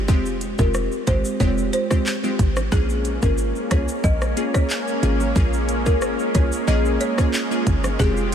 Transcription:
0.08 0.55 F1 loud
0.08 0.54 G#3 loud
0.08 0.55 C4 medium
0.08 0.55 F4 medium
0.08 0.55 G4 loud
0.08 kick loud
0.08 high bongo medium
0.08 shaker medium
0.26 shaker medium
0.41 closed hi-hat medium
0.41 shaker medium
0.58 0.89 F1 medium
0.58 1.03 G#3 medium
0.58 1.04 C4 medium
0.58 1.04 F4 medium
0.58 1.04 G4 medium
0.58 0.68 A#4 medium
0.58 kick medium
0.58 high bongo medium
0.58 shaker medium
0.74 cross-stick medium
0.74 shaker medium
0.92 shaker soft
1.07 1.23 G#1 loud
1.07 1.38 G#3 medium
1.07 1.38 C4 medium
1.07 1.38 F4 medium
1.07 1.38 G4 medium
1.07 1.18 C5 medium
1.07 kick medium
1.07 closed hi-hat medium
1.07 high bongo soft
1.07 shaker medium
1.25 shaker medium
1.40 1.70 F1 loud
1.40 1.86 G#3 loud
1.40 1.86 C4 medium
1.40 1.87 F4 medium
1.40 1.87 G4 loud
1.40 1.51 C#5 medium
1.40 kick loud
1.40 high bongo medium
1.40 shaker medium
1.58 shaker soft
1.73 1.84 C5 medium
1.73 closed hi-hat medium
1.73 shaker medium
1.90 2.08 G#3 medium
1.90 2.08 C4 medium
1.90 2.09 F4 medium
1.90 2.09 G4 medium
1.90 kick medium
1.90 cross-stick medium
1.90 high bongo medium
1.90 shaker medium
2.06 clap loud
2.06 shaker medium
2.23 2.41 G#3 medium
2.23 2.41 C4 medium
2.23 2.42 F4 medium
2.23 2.42 G4 medium
2.23 high bongo medium
2.23 shaker medium
2.39 2.69 G#1 medium
2.39 kick loud
2.39 closed hi-hat medium
2.39 low bongo medium
2.39 shaker medium
2.57 cross-stick loud
2.57 high bongo medium
2.57 shaker medium
2.72 3.19 A#1 loud
2.72 8.34 G#3 medium
2.72 2.91 A#3 medium
2.72 7.96 A#3 medium
2.72 2.92 C#4 medium
2.72 7.96 C#4 medium
2.72 2.92 F4 medium
2.72 2.83 G#4 loud
2.72 2.92 G#4 loud
2.72 kick loud
2.72 high bongo medium
2.72 shaker medium
2.90 shaker medium
3.05 closed hi-hat medium
3.05 shaker medium
3.22 3.53 G#1 loud
3.22 3.67 A#3 medium
3.22 3.67 C#4 medium
3.22 3.67 F4 medium
3.22 3.67 G#4 medium
3.22 3.32 A#4 medium
3.22 kick medium
3.22 shaker medium
3.38 shaker medium
3.56 shaker soft
3.71 3.87 C2 medium
3.71 4.01 A#3 medium
3.71 4.01 C#4 medium
3.71 4.02 F4 medium
3.71 4.02 G#4 medium
3.71 3.82 C#5 medium
3.71 kick medium
3.71 cross-stick loud
3.71 closed hi-hat medium
3.71 shaker medium
3.88 shaker medium
4.04 4.34 A#1 loud
4.04 4.15 D#5 medium
4.04 kick loud
4.04 high bongo medium
4.04 shaker medium
4.22 cross-stick medium
4.22 shaker soft
4.37 4.56 A#3 medium
4.37 4.56 C#4 medium
4.37 4.57 F4 medium
4.37 4.57 G#4 medium
4.37 closed hi-hat medium
4.37 shaker medium
4.54 4.64 C#5 medium
4.54 kick loud
4.54 cross-stick medium
4.54 shaker medium
4.70 clap loud
4.70 shaker medium
4.88 shaker medium
5.03 5.33 G#1 loud
5.03 5.22 A#3 medium
5.03 5.22 C#4 medium
5.03 5.22 F4 medium
5.03 5.23 G#4 medium
5.03 closed hi-hat medium
5.03 low bongo medium
5.03 shaker medium
5.20 high bongo medium
5.20 shaker medium
5.36 5.88 A#1 loud
5.36 5.82 A#3 medium
5.36 5.82 C#4 medium
5.36 5.82 F4 medium
5.36 5.82 G#4 loud
5.36 kick loud
5.36 high bongo medium
5.36 shaker medium
5.53 shaker medium
5.69 closed hi-hat medium
5.69 shaker medium
5.86 6.16 G#1 medium
5.86 6.31 A#3 medium
5.86 6.31 C#4 medium
5.86 6.31 F4 medium
5.86 6.31 G#4 medium
5.86 5.96 A#4 medium
5.86 kick loud
5.86 shaker medium
6.02 cross-stick medium
6.02 shaker medium
6.19 shaker soft
6.34 6.51 C2 loud
6.34 6.65 A#3 medium
6.34 6.65 C#4 medium
6.34 6.65 F4 medium
6.34 6.65 G#4 medium
6.34 6.46 C#5 medium
6.34 kick medium
6.34 closed hi-hat medium
6.34 shaker medium
6.52 shaker medium
6.67 6.98 A#1 loud
6.67 7.14 A#3 loud
6.67 7.14 C#4 medium
6.67 7.14 F4 medium
6.67 7.14 G#4 loud
6.67 6.79 D#5 medium
6.67 high bongo medium
6.67 shaker medium
6.85 shaker soft
7.01 7.12 C#5 medium
7.01 closed hi-hat medium
7.01 shaker medium
7.18 7.36 A#3 medium
7.18 7.36 C#4 medium
7.18 7.36 F4 medium
7.18 7.36 G#4 medium
7.18 kick loud
7.18 cross-stick medium
7.18 shaker medium
7.34 clap loud
7.34 shaker medium
7.51 7.69 A#3 medium
7.51 7.69 C#4 medium
7.51 7.69 F4 medium
7.51 7.69 G#4 medium
7.51 shaker medium
7.67 7.97 G1 medium
7.67 kick loud
7.67 closed hi-hat medium
7.67 low bongo medium
7.67 shaker medium
7.84 cross-stick loud
7.84 high bongo medium
7.84 shaker medium
7.99 8.34 F1 loud
7.99 8.19 G#3 loud
7.99 8.19 C4 medium
7.99 8.19 F4 medium
7.99 8.34 F4 medium
7.99 8.34 G4 medium
7.99 8.19 G4 loud
7.99 8.10 G#4 loud
7.99 kick loud
7.99 high bongo medium
7.99 shaker medium
8.17 shaker medium

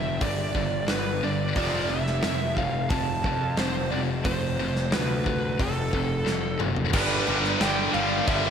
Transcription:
0.00 0.18 F1 medium
0.00 0.18 G2 medium
0.00 0.18 D3 medium
0.00 0.20 E5 medium
0.21 0.53 G1 loud
0.21 0.52 G2 medium
0.21 0.52 D3 medium
0.21 0.91 D5 loud
0.21 kick loud
0.21 open hi-hat medium
0.55 0.87 G1 medium
0.55 0.86 G2 medium
0.55 0.86 D3 medium
0.55 kick medium
0.88 1.21 G1 medium
0.88 1.20 G2 medium
0.88 1.20 D3 medium
0.88 1.24 B4 medium
0.88 snare medium
0.88 open hi-hat medium
1.23 1.54 G1 medium
1.23 1.53 G2 medium
1.23 1.53 D3 medium
1.23 1.55 D5 loud
1.56 1.88 F1 medium
1.56 1.88 F2 medium
1.56 1.88 C3 medium
1.56 1.88 F3 loud
1.56 1.90 D5 medium
1.56 kick loud
1.56 open hi-hat medium
1.90 2.22 F1 medium
1.90 2.20 F2 medium
1.90 2.20 C3 medium
1.90 2.57 E5 medium
2.07 snare soft
2.22 2.55 F1 medium
2.22 2.54 F2 medium
2.22 2.54 C3 medium
2.22 snare loud
2.22 open hi-hat soft
2.57 2.89 F1 medium
2.57 2.88 F2 medium
2.57 2.88 C3 medium
2.57 2.92 F5 loud
2.57 kick medium
2.90 3.22 F1 medium
2.90 3.22 F2 medium
2.90 3.22 C3 medium
2.90 3.60 A5 loud
2.90 kick loud
2.90 open hi-hat medium
3.24 3.56 F2 medium
3.24 3.56 C3 medium
3.24 kick medium
3.57 3.90 F1 medium
3.57 3.89 F2 medium
3.57 3.89 C3 medium
3.57 3.89 C5 medium
3.57 snare loud
3.57 open hi-hat soft
3.91 4.23 F1 medium
3.91 4.22 F2 medium
3.91 4.22 C3 medium
3.91 4.00 D5 medium
4.24 4.57 F1 medium
4.24 4.56 F2 medium
4.24 4.56 C3 medium
4.24 4.93 C5 medium
4.24 kick loud
4.24 open hi-hat medium
4.59 4.91 F1 loud
4.59 4.90 F2 medium
4.59 4.90 C3 medium
4.76 snare soft
4.92 5.56 D2 medium
4.92 5.23 F2 medium
4.92 5.23 C3 medium
4.92 5.61 B4 medium
4.92 snare loud
4.92 open hi-hat medium
5.26 5.57 F2 medium
5.26 5.57 C3 medium
5.26 kick medium
5.59 5.91 F1 medium
5.59 5.90 F2 medium
5.59 5.90 C3 medium
5.59 6.58 A4 medium
5.59 kick loud
5.59 open hi-hat medium
5.93 6.25 F1 medium
5.93 6.24 F2 medium
5.93 6.24 C3 medium
5.93 kick medium
6.26 6.58 F1 medium
6.26 6.57 F2 medium
6.26 6.57 C3 medium
6.26 snare medium
6.59 6.92 F#1 medium
6.59 6.90 F2 medium
6.59 6.90 C3 medium
6.59 mid tom medium
6.76 floor tom medium
6.93 7.20 G1 medium
6.93 7.26 G2 loud
6.93 7.26 D3 loud
6.93 7.28 G3 loud
6.93 7.64 B4 medium
6.93 kick loud
6.93 crash loud
6.93 crash medium
7.27 7.54 G1 medium
7.27 7.60 G2 medium
7.27 7.60 D3 loud
7.27 7.61 G3 loud
7.27 crash medium
7.44 snare soft
7.60 7.87 G1 medium
7.60 7.94 G2 medium
7.60 7.93 D3 medium
7.60 7.94 G3 loud
7.60 7.96 G5 loud
7.60 snare loud
7.60 crash medium
7.93 8.21 G1 medium
7.93 8.26 G2 medium
7.93 8.27 D3 medium
7.93 8.28 G3 medium
7.93 8.27 F5 loud
7.93 crash medium
8.27 8.50 G1 medium
8.27 8.50 G2 medium
8.27 8.50 D3 loud
8.27 8.50 G3 loud
8.27 8.50 E5 loud
8.27 kick loud
8.27 crash medium

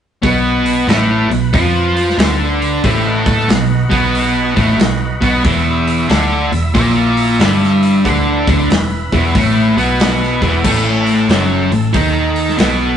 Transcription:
0.22 0.84 B1 loud
0.22 0.87 B2 medium
0.22 0.87 B3 medium
0.22 2.81 B4 medium
0.22 kick loud
0.22 open hi-hat medium
0.66 open hi-hat medium
0.88 1.27 A1 medium
0.88 1.29 A2 loud
0.88 1.30 A3 loud
0.88 snare medium
0.88 open hi-hat medium
1.30 1.52 B1 medium
1.30 1.48 B2 medium
1.30 open hi-hat medium
1.53 2.15 F2 loud
1.53 2.18 F3 medium
1.53 2.18 F4 loud
1.53 kick loud
1.53 open hi-hat medium
1.97 open hi-hat medium
2.10 snare soft
2.18 2.79 D2 medium
2.18 2.83 D3 medium
2.18 2.83 D4 loud
2.18 snare loud
2.18 open hi-hat medium
2.62 open hi-hat medium
2.84 3.23 A1 medium
2.84 3.25 A2 medium
2.84 3.25 A3 loud
2.84 3.05 E4 medium
2.84 3.05 G4 medium
2.84 3.06 C5 medium
2.84 kick loud
2.84 open hi-hat medium
3.05 5.41 D#4 medium
3.05 5.42 F#4 medium
3.05 5.42 B4 medium
3.26 3.47 A2 loud
3.26 3.48 A3 medium
3.26 3.49 A4 loud
3.26 kick loud
3.26 open hi-hat medium
3.48 3.88 B1 medium
3.48 3.82 B2 medium
3.48 snare loud
3.48 open hi-hat medium
3.89 4.53 B1 medium
3.89 4.54 B2 medium
3.89 4.55 B3 loud
3.89 kick loud
3.89 open hi-hat medium
4.15 open hi-hat medium
4.55 4.78 A1 medium
4.55 4.77 A2 medium
4.55 4.78 A3 loud
4.55 kick loud
4.55 open hi-hat medium
4.78 5.18 B1 medium
4.78 5.12 B2 medium
4.78 snare loud
4.78 open hi-hat medium
5.21 5.43 B1 medium
5.21 5.43 B2 medium
5.21 5.43 B3 loud
5.21 kick loud
5.21 open hi-hat medium
5.43 6.06 E1 medium
5.43 6.08 E2 medium
5.43 6.08 E3 loud
5.43 8.01 E4 medium
5.43 8.01 E5 medium
5.43 kick loud
5.43 open hi-hat medium
5.88 open hi-hat medium
6.08 6.48 D2 loud
6.08 6.50 D3 medium
6.08 6.50 D4 loud
6.08 snare medium
6.08 open hi-hat medium
6.51 6.73 E1 medium
6.51 6.69 E2 medium
6.51 open hi-hat medium
6.74 7.36 A#1 loud
6.74 7.38 A#2 loud
6.74 7.39 A#3 loud
6.74 kick loud
6.74 open hi-hat medium
7.17 open hi-hat medium
7.39 8.00 G1 medium
7.39 8.04 G2 medium
7.39 8.04 G3 loud
7.39 snare loud
7.39 open hi-hat medium
7.64 snare soft
7.83 open hi-hat medium
8.04 8.44 D2 medium
8.04 8.45 D3 medium
8.04 8.46 D4 loud
8.04 10.62 E4 medium
8.04 10.62 B4 medium
8.04 kick loud
8.04 open hi-hat medium
8.47 8.68 D2 medium
8.47 8.69 D3 loud
8.47 8.69 D4 loud
8.47 kick loud
8.47 open hi-hat medium
8.69 9.09 E1 medium
8.69 9.04 E2 medium
8.69 snare loud
8.69 open hi-hat medium
9.12 9.33 E1 medium
9.12 9.34 E2 medium
9.12 9.34 E3 medium
9.12 kick loud
9.12 open hi-hat medium
9.35 9.74 A1 medium
9.35 9.76 A2 medium
9.35 9.76 A3 loud
9.35 kick loud
9.35 open hi-hat medium
9.77 10.38 B1 medium
9.77 10.40 B2 medium
9.77 10.41 B3 medium
9.77 open hi-hat medium
10.00 snare loud
10.00 open hi-hat medium
10.23 snare soft
10.41 10.63 E1 medium
10.41 10.63 E2 medium
10.41 10.64 E3 loud
10.41 kick medium
10.41 open hi-hat soft
10.64 11.25 A1 loud
10.64 11.28 A2 medium
10.64 11.29 A3 loud
10.64 12.97 A4 medium
10.64 kick loud
10.64 crash loud
11.07 open hi-hat medium
11.28 11.68 F#1 medium
11.28 11.70 F#2 medium
11.28 11.71 F#3 loud
11.28 snare loud
11.28 open hi-hat medium
11.71 11.93 A1 medium
11.71 11.90 A2 medium
11.71 open hi-hat medium
11.93 12.55 D#2 loud
11.93 12.57 D#3 loud
11.93 12.58 D#4 loud
11.93 kick loud
11.93 open hi-hat medium
12.36 open hi-hat medium
12.49 snare soft
12.57 12.97 B1 medium
12.57 12.97 B2 loud
12.57 12.97 B3 medium
12.57 snare loud
12.57 open hi-hat medium

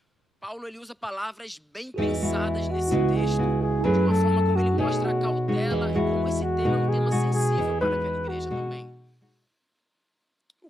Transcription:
1.94 2.89 E3 soft
1.94 2.87 F#4 soft
1.94 2.88 G#4 soft
1.94 2.89 B4 soft
1.98 2.87 E2 medium
1.98 2.12 G#3 soft
1.98 2.12 D#4 soft
1.98 2.12 F#4 soft
1.98 2.90 D#5 medium
2.21 2.88 G#3 medium
2.21 2.72 E4 medium
2.21 2.88 F#4 medium
2.71 3.18 F#4 medium
2.88 3.82 C#3 soft
2.88 3.21 B3 soft
2.88 3.79 E4 soft
2.88 3.82 F#4 soft
2.88 3.83 B4 soft
2.92 3.81 C#2 medium
2.92 3.21 E4 medium
2.92 3.22 F#4 medium
2.92 3.84 D#5 soft
3.16 3.62 G#4 medium
3.38 3.83 B3 soft
3.38 3.83 E4 soft
3.38 3.83 F#4 soft
3.62 3.86 G#4 medium
3.80 4.74 E4 soft
3.80 4.74 G#5 soft
3.84 4.74 F#2 medium
3.84 4.75 F#3 soft
3.84 4.04 A3 medium
3.84 4.04 E4 medium
3.84 4.05 G#4 medium
3.84 4.11 B4 medium
3.84 4.77 C#5 soft
4.08 4.74 A3 medium
4.08 4.74 E4 medium
4.08 4.57 A4 medium
4.56 4.79 F#4 medium
4.74 5.67 D#4 soft
4.74 5.68 G#4 soft
4.78 5.67 B2 medium
4.78 5.69 B2 soft
4.78 5.24 A3 soft
4.78 5.25 D#4 soft
4.78 5.06 G#4 medium
4.78 5.25 G#4 medium
4.78 5.70 C#5 soft
5.04 5.50 F#4 medium
5.48 5.91 G#3 soft
5.48 5.91 D#4 medium
5.48 5.91 F#4 medium
5.68 6.60 E2 medium
5.68 6.62 E3 soft
5.68 7.53 F#4 medium
5.68 7.54 G#4 soft
5.68 7.54 B4 soft
5.74 7.55 D#5 medium
5.95 6.61 G#3 medium
5.95 6.44 E4 medium
5.95 6.61 F#4 medium
6.42 6.90 F#4 medium
6.64 7.54 B2 medium
6.64 7.56 B2 soft
6.64 7.08 G#3 soft
6.64 7.08 D#4 soft
6.64 7.08 F#4 medium
6.89 7.33 G#4 medium
7.11 7.58 G#3 soft
7.11 7.58 D#4 soft
7.11 7.58 F#4 medium
7.34 7.78 G#4 medium
7.54 8.47 E2 medium
7.54 8.49 E3 soft
7.54 9.39 F#4 soft
7.54 9.40 G#4 soft
7.54 9.41 B4 soft
7.61 9.42 D#5 soft
7.81 8.48 G#3 medium
7.81 8.48 D#4 medium
7.81 8.48 F#4 medium
7.81 8.30 B4 medium
8.29 9.22 F#4 medium
8.50 9.42 B2 soft
8.50 9.41 B2 medium
8.50 9.17 G#3 soft
8.50 9.18 D#4 soft
8.50 9.18 F#4 medium
9.21 9.43 G#3 medium
9.21 9.43 D#4 medium
9.21 9.43 F#4 medium

